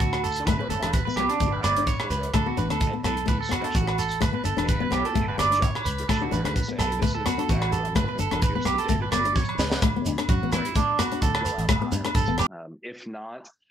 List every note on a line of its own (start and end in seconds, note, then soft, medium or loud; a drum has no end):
0.00 0.49 D2 medium
0.00 0.22 F#4 medium
0.00 kick medium
0.00 closed hi-hat soft
0.00 shekere medium
0.13 cross-stick medium
0.13 low agogo medium
0.24 0.46 A4 medium
0.24 closed hi-hat soft
0.24 shekere medium
0.36 closed hi-hat soft
0.36 shekere soft
0.47 0.57 G1 medium
0.47 0.56 A3 medium
0.47 0.58 B4 medium
0.47 kick medium
0.47 cross-stick medium
0.47 closed hi-hat medium
0.47 low agogo medium
0.47 shekere medium
0.59 0.67 B3 medium
0.59 0.70 B4 medium
0.69 0.79 G1 medium
0.69 0.92 A4 medium
0.69 muted nylon-string guitar stroke medium
0.69 closed hi-hat soft
0.69 shekere medium
0.82 1.09 E1 medium
0.82 0.99 D4 medium
0.82 cross-stick medium
0.82 closed hi-hat soft
0.82 low agogo medium
0.82 shekere soft
0.93 1.04 B4 medium
0.93 kick medium
0.93 closed hi-hat soft
0.93 shekere medium
1.05 1.14 B3 medium
1.05 1.16 B4 medium
1.16 1.26 B1 medium
1.16 1.33 B3 medium
1.16 1.29 G4 medium
1.16 cross-stick medium
1.16 closed hi-hat soft
1.16 low agogo medium
1.29 1.52 D4 medium
1.29 closed hi-hat soft
1.29 shekere soft
1.40 1.59 G1 medium
1.40 1.57 A3 medium
1.40 kick medium
1.40 closed hi-hat soft
1.40 shekere medium
1.52 1.63 B4 medium
1.63 2.00 G1 medium
1.63 1.73 B3 medium
1.63 1.86 D5 medium
1.63 cross-stick medium
1.63 closed hi-hat medium
1.63 low agogo medium
1.63 shekere medium
1.76 1.93 D4 medium
1.76 closed hi-hat medium
1.76 shekere soft
1.87 2.09 C#5 medium
1.87 kick medium
1.87 closed hi-hat soft
1.87 shekere medium
2.00 cross-stick medium
2.00 low agogo medium
2.10 2.28 C#2 loud
2.10 2.33 B4 medium
2.10 closed hi-hat soft
2.10 shekere medium
2.23 closed hi-hat soft
2.34 2.52 D2 medium
2.34 2.43 A3 medium
2.34 2.46 A4 medium
2.34 kick medium
2.34 cross-stick medium
2.34 closed hi-hat medium
2.34 low agogo medium
2.34 shekere medium
2.46 2.54 B3 medium
2.46 2.57 F#4 medium
2.57 2.67 A1 medium
2.57 2.66 D4 medium
2.57 2.70 B4 medium
2.57 closed hi-hat soft
2.57 shekere medium
2.70 2.88 D2 medium
2.70 2.86 D4 medium
2.70 2.93 A4 medium
2.70 cross-stick medium
2.70 closed hi-hat soft
2.70 low agogo soft
2.70 shekere soft
2.81 kick medium
2.81 closed hi-hat soft
2.81 shekere medium
2.93 3.00 B3 medium
3.04 3.28 B1 medium
3.04 3.20 B3 medium
3.04 3.27 A4 medium
3.04 cross-stick medium
3.04 closed hi-hat soft
3.04 low agogo medium
3.04 shekere medium
3.17 closed hi-hat soft
3.26 3.64 D2 medium
3.26 3.42 A3 medium
3.26 3.40 B4 medium
3.26 kick medium
3.26 closed hi-hat soft
3.26 shekere medium
3.41 3.51 A4 medium
3.49 3.58 B3 medium
3.49 3.63 F#4 medium
3.49 cross-stick medium
3.49 closed hi-hat soft
3.49 low agogo medium
3.49 shekere medium
3.62 3.78 D4 medium
3.62 3.74 A4 medium
3.62 closed hi-hat medium
3.62 shekere soft
3.75 4.23 A1 medium
3.75 3.97 F#4 medium
3.75 kick medium
3.75 closed hi-hat soft
3.75 shekere medium
3.87 cross-stick medium
3.87 low agogo medium
3.98 4.21 A4 medium
3.98 closed hi-hat soft
3.98 shekere medium
4.11 closed hi-hat soft
4.11 shekere soft
4.21 4.32 G1 medium
4.21 4.29 A3 medium
4.21 4.33 B4 medium
4.21 kick medium
4.21 cross-stick medium
4.21 closed hi-hat soft
4.21 low agogo medium
4.21 shekere medium
4.33 4.40 B3 medium
4.33 4.45 B4 medium
4.44 4.54 G1 medium
4.44 4.53 D4 medium
4.44 4.67 A4 medium
4.44 closed hi-hat medium
4.44 shekere medium
4.57 4.84 E1 medium
4.57 4.72 D4 medium
4.57 cross-stick medium
4.57 closed hi-hat soft
4.57 low agogo medium
4.57 shekere soft
4.68 4.80 B4 medium
4.68 kick medium
4.68 closed hi-hat medium
4.68 shekere medium
4.80 4.88 B3 medium
4.80 4.91 B4 medium
4.91 5.01 B1 medium
4.91 5.06 B3 medium
4.91 5.04 G4 medium
4.91 cross-stick medium
4.91 closed hi-hat soft
4.91 low agogo medium
4.91 shekere medium
5.05 5.27 A4 medium
5.05 closed hi-hat medium
5.15 5.33 G1 medium
5.15 5.31 A3 medium
5.15 kick medium
5.15 closed hi-hat soft
5.15 shekere medium
5.28 5.38 B4 medium
5.38 5.74 G1 medium
5.38 5.46 B3 medium
5.38 5.61 D5 medium
5.38 cross-stick medium
5.38 closed hi-hat medium
5.38 low agogo medium
5.38 shekere medium
5.51 5.66 D4 medium
5.51 closed hi-hat medium
5.51 shekere soft
5.62 5.84 C#5 medium
5.62 kick medium
5.62 closed hi-hat soft
5.62 shekere medium
5.75 cross-stick medium
5.75 low agogo medium
5.85 6.03 C#2 medium
5.85 6.07 B4 medium
5.85 closed hi-hat medium
5.85 shekere medium
5.98 closed hi-hat medium
5.98 shekere soft
6.09 6.27 D2 medium
6.09 6.17 A3 medium
6.09 6.21 A4 medium
6.09 kick medium
6.09 cross-stick medium
6.09 closed hi-hat soft
6.09 low agogo medium
6.09 shekere medium
6.21 6.28 D4 medium
6.21 6.32 F#4 medium
6.31 6.42 A1 medium
6.31 6.40 D4 medium
6.31 6.44 B4 medium
6.31 closed hi-hat soft
6.31 shekere medium
6.44 6.63 D2 medium
6.44 6.60 D4 medium
6.44 6.67 B4 medium
6.44 cross-stick medium
6.44 closed hi-hat soft
6.44 low agogo medium
6.44 shekere soft
6.56 kick medium
6.56 closed hi-hat soft
6.56 shekere medium
6.68 6.75 B3 medium
6.79 7.03 B1 medium
6.79 6.94 B3 medium
6.79 7.01 A4 medium
6.79 cross-stick medium
6.79 closed hi-hat soft
6.79 low agogo medium
6.79 shekere medium
6.92 closed hi-hat soft
7.02 7.38 D2 medium
7.02 7.17 A3 medium
7.02 7.14 B4 medium
7.02 kick medium
7.02 closed hi-hat soft
7.02 shekere medium
7.15 7.25 A4 medium
7.26 7.34 B3 medium
7.26 7.38 F#4 medium
7.26 cross-stick medium
7.26 closed hi-hat soft
7.26 low agogo medium
7.26 shekere medium
7.38 7.53 D4 medium
7.38 7.49 A4 medium
7.38 closed hi-hat soft
7.49 7.97 A1 medium
7.49 7.71 F#4 medium
7.49 kick medium
7.49 closed hi-hat soft
7.49 shekere medium
7.62 cross-stick medium
7.62 low agogo medium
7.72 7.94 A4 medium
7.72 closed hi-hat soft
7.72 shekere medium
7.85 closed hi-hat soft
7.95 8.05 G1 medium
7.95 8.04 A3 medium
7.95 8.08 B4 medium
7.95 kick medium
7.95 cross-stick medium
7.95 closed hi-hat soft
7.95 low agogo medium
7.95 shekere medium
8.08 8.15 B3 medium
8.08 8.19 B4 medium
8.19 8.29 G1 medium
8.19 8.27 D4 medium
8.19 8.42 A4 medium
8.19 closed hi-hat soft
8.19 shekere medium
8.31 8.58 E1 medium
8.31 8.47 D4 medium
8.31 cross-stick medium
8.31 closed hi-hat soft
8.31 low agogo medium
8.31 shekere soft
8.42 8.54 B4 medium
8.42 kick medium
8.42 closed hi-hat soft
8.42 shekere medium
8.55 8.62 B3 medium
8.55 8.65 B4 medium
8.65 8.75 B1 medium
8.65 8.81 B3 medium
8.65 8.78 G4 medium
8.65 cross-stick medium
8.65 closed hi-hat soft
8.65 low agogo medium
8.65 shekere medium
8.78 9.01 A4 medium
8.78 closed hi-hat medium
8.78 shekere soft
8.89 9.07 G1 medium
8.89 9.04 A3 medium
8.89 kick medium
8.89 closed hi-hat soft
8.89 shekere medium
9.02 9.11 B4 medium
9.12 9.48 G1 medium
9.12 9.21 B3 medium
9.12 9.34 D5 medium
9.12 cross-stick medium
9.12 closed hi-hat soft
9.12 low agogo medium
9.12 shekere loud
9.25 9.41 D4 medium
9.25 closed hi-hat medium
9.25 shekere soft
9.36 9.58 C#5 medium
9.36 kick medium
9.36 high tom soft
9.36 shekere medium
9.49 low agogo medium
9.58 9.76 C#2 medium
9.58 9.81 B4 medium
9.58 snare medium
9.58 shekere medium
9.71 snare medium
9.71 shekere soft
9.82 10.00 D2 medium
9.82 9.91 A3 loud
9.82 kick loud
9.82 cross-stick medium
9.82 closed hi-hat medium
9.82 low agogo medium
9.82 shekere medium
9.96 10.03 B3 medium
10.06 10.15 D2 medium
10.06 10.15 D4 medium
10.06 closed hi-hat medium
10.06 shekere medium
10.18 10.34 D4 medium
10.18 cross-stick medium
10.18 closed hi-hat soft
10.18 low agogo medium
10.18 shekere soft
10.29 10.38 F#2 medium
10.29 10.52 F#4 medium
10.29 kick loud
10.29 closed hi-hat soft
10.29 shekere medium
10.42 10.60 A1 medium
10.42 10.50 B3 medium
10.52 10.68 B3 medium
10.52 10.75 E4 medium
10.52 cross-stick medium
10.52 closed hi-hat soft
10.52 low agogo medium
10.52 shekere medium
10.65 closed hi-hat medium
10.75 10.91 A3 medium
10.75 10.98 D4 medium
10.75 kick medium
10.75 closed hi-hat soft
10.75 shekere medium
10.99 11.07 B3 medium
10.99 11.21 F#4 medium
10.99 cross-stick medium
10.99 closed hi-hat soft
10.99 low agogo medium
10.99 shekere medium
11.12 11.27 D4 medium
11.12 closed hi-hat medium
11.22 11.49 D2 medium
11.22 11.65 A4 medium
11.22 kick medium
11.22 closed hi-hat soft
11.22 shekere medium
11.35 cross-stick medium
11.35 low agogo medium
11.46 closed hi-hat soft
11.46 shekere medium
11.58 11.66 A1 medium
11.58 closed hi-hat medium
11.58 shekere soft
11.69 11.78 G1 medium
11.69 11.77 A3 medium
11.69 kick medium
11.69 cross-stick medium
11.69 closed hi-hat soft
11.69 low agogo medium
11.69 shekere medium
11.82 11.88 B3 medium
11.92 12.02 G2 medium
11.92 12.00 D4 medium
11.92 closed hi-hat soft
11.92 shekere loud
12.05 12.20 D4 medium
12.05 cross-stick medium
12.05 closed hi-hat soft
12.05 low agogo medium
12.05 shekere soft
12.15 12.25 G2 medium
12.15 12.38 A4 medium
12.15 kick medium
12.15 closed hi-hat medium
12.15 shekere medium
12.27 12.45 E1 medium
12.27 12.35 B3 medium
12.38 12.47 B3 medium
12.38 12.47 G4 medium
12.38 cross-stick medium
12.38 closed hi-hat soft
12.38 low agogo medium
12.38 shekere medium